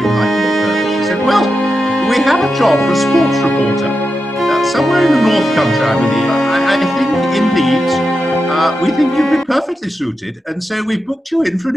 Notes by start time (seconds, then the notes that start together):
0.04 G#3 D#4 A#4 C5 G#5
0.44 G#3
0.84 G#3
1.22 G#3 C4
2.40 C#3 C#4 F4 G#4 C#5
2.80 G#3
3.19 C#3
3.58 G#3
4.38 F4
4.77 C#3 D#4 F4 A#4 A#5
5.17 A#3
5.56 C#3
5.96 A#3 C#4
7.13 F3 C4 F4 G#4 C5 G5
7.53 F3
7.93 F3
8.32 F3
9.12 C#4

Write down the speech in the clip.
enlighten me further. She said, Well, we have a job for a sports reporter uh, somewhere in the North Country, I believe. I, I think in Leeds. Uh, we think you'd be perfectly suited, and so we've booked you in for an